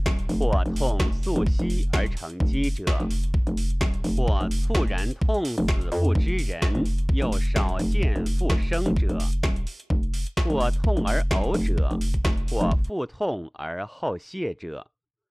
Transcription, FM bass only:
0.06 D#1
0.29 F1
0.66 F1
1.00 F1
1.36 F1
1.59 F1
1.93 D#1
2.40 F1
3.00 F1
3.47 F1
3.81 D#1
4.04 F1
4.41 F1
4.75 F1
5.58 F1
5.92 F2
6.15 F1
6.75 F1
7.22 F1
7.56 D#1
7.79 F1
8.16 F1
8.50 F1
8.86 F1
9.09 F1
9.43 D#1
9.90 F1
10.50 F1
10.97 F1
11.31 D#1
11.54 F1
11.91 F1
12.25 F1
12.61 F1

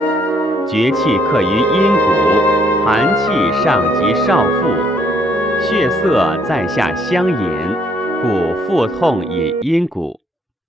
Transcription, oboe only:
Already playing: A#4
0.91 C5
2.96 F5
3.28 D#5
4.27 C#5
4.63 B4
4.98 C#5
6.06 D#5
6.43 G#4
7.23 F#4

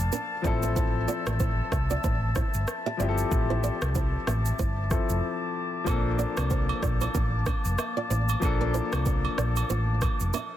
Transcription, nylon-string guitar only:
0.12 D4 A#4
0.44 F4 D5
0.63 E4 C5
0.76 E4 C5
1.08 F4 D5
1.27 G4 E5
1.40 E4 C5
1.72 G4 E5
1.91 F4 D5
2.04 E4 C5
2.36 E4 C5
2.86 G4 E5
3.00 F4 D5
3.50 E4 C5
3.64 F4 D5
3.95 E4 C5
4.27 G4 E5
4.59 E4 C5
5.87 F4 C5
6.19 F4 D5
6.37 A4 F5
6.51 F4 C5
6.83 F4 D5
7.01 E4 C5
7.14 D4 A#4
7.46 D4 A#4
7.97 F4 D5
8.10 E4 C5
8.61 D4 A#4
8.74 E4 C5
9.06 D4 A#4
9.38 F4 D5
9.70 F4 C5
10.34 D4 A#4

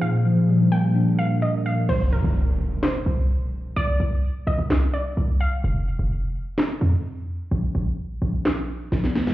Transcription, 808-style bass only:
1.89 C2
2.12 D#3
2.24 C2
2.83 D#2
3.06 C2
3.77 C2
4.00 C2
4.47 C2
4.59 C2
5.17 C2
5.64 F1
5.99 F1
6.81 F2
7.51 A#1
7.75 A#1
8.22 A#1
8.92 A#1
9.27 A#2

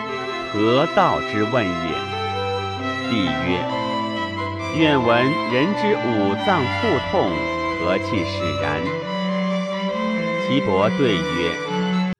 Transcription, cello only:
0.07 C3
1.90 G2
2.81 C3
3.26 B2
3.72 A2
4.17 G2
4.61 F2
5.06 A2
5.50 B2
5.96 A2
6.39 G2
6.82 F2
7.27 E2
7.72 G2
8.16 G2
8.61 D3
8.82 E3
9.04 F#3
9.71 G3
9.93 A3
10.16 E3
10.37 G3
10.81 F#3
11.03 E3
11.25 D3
11.70 F#3

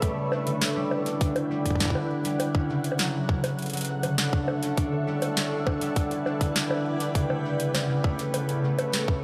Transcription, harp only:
Already playing: A3 C#4
0.02 G3
0.32 D4
0.47 D3
0.76 G3
1.06 D4
1.21 D3
1.51 G3
1.80 D4
1.95 D3
2.25 G3
2.55 C#4
2.69 C#3
2.99 F#3
3.29 C#4
3.44 C#3
3.73 F#3
4.03 D3
4.18 D4
4.48 A3
4.62 C#4
4.77 D4
4.92 D3
5.07 G3
5.52 D4
5.67 D3
5.81 G3
6.26 D4
6.41 D3
6.56 G3
7.00 D4
7.15 C#3
7.30 A3
7.74 C#4
7.89 C#3
8.04 A3
8.49 C#4
8.64 C#3
8.78 A3

